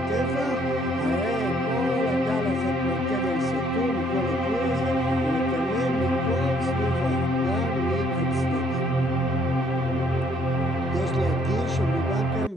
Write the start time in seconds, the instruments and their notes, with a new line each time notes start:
Already playing: synth drone F2 C3, cello section F3 C4 G4, ambient pad C5
1.49 synth drone F2 C3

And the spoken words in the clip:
טפח, הרי כל הגל הזה כמו כבל סתום, וכל הכלי הזה, הוא מטמא מכל סביביו, גם מן הצדדים. יש להדגיש שמדובר כאן